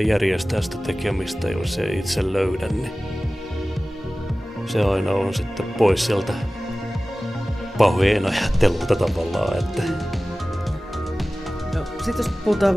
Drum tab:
CC |----------------|----------------|----------------|----------------|
HH |----------------|----------------|----------------|----------------|
SD |----------------|----------------|----------------|--------------oo|
BD |o---o---o---o---|o---o---o---o---|o---o---o---o---|o---o---o---o---|

CC |x---------------|----------------|
HH |x-xxxxxxxxxxx-xx|x-xxxxxxxxxxx-xx|
SD |----o------oo---|----o-------o---|
BD |o---o---o---o---|o---o---o---o---|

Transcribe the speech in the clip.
järjestää sitä tekemistä, jos ei itse löydä, niin se aina on sitten pois sieltä pahojen ajattelulta tavallaan. Että. Mm. No, sitten jos puhutaan